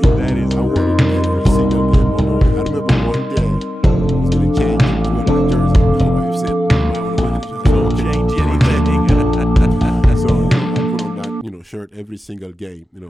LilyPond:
<<
  \new Staff \with { instrumentName = "Ambient pad" } { \time 4/4 \key f \mixolydian \tempo 4 = 63 << { c'''1 | d'''1~ | d'''1 | } \\ { <bes' ees''>1 | <a' f''>2.~ <a' f''>8 <bes a''>8~ | <bes a''>1 | } >> }
  \new Staff \with { instrumentName = "FM electric piano" } { \time 4/4 \key f \mixolydian <g c' ees' bes'>4. <g c' ees' bes'>2~ <g c' ees' bes'>8 | <f c' d' a'>4. <f c' d' a'>2 r8 | <f bes d' a'>4. <f bes d' a'>2~ <f bes d' a'>8 | }
  \new Staff \with { instrumentName = "Slap bass" } { \clef bass \time 4/4 \key f \mixolydian c,8. f,8. c,8. c,16 r8 bes,,16 r16 g,,16 r16 | f,,8. a,,8. f,,8. f,,16 r8 d,16 r16 bes,,16 r16 | bes,,8. d,8. bes,,8. bes,,16 r16 f,,16 r4 | }
  \new DrumStaff \with { instrumentName = "Drums" } \drummode { \time 4/4 <hh bd>16 hh16 hh16 hh16 <hh sn>16 hh16 <hh bd>16 hh16 <hh bd>16 hh16 bd16 hh16 <hh sn>16 <hh sn>16 hh16 hh16 | <hh bd>16 hh16 hh16 hh16 <hh sn>16 hh16 hh16 hh16 <hh bd>16 hh8 hh16 <hh sn>16 hh16 hh16 hh16 | <hh bd>16 hh16 hh16 hh16 <hh sn>16 hh16 <hh bd>16 hh16 <hh bd>16 hh16 bd16 hh16 <hh sn>16 <hh sn>16 hh16 hh16 | }
>>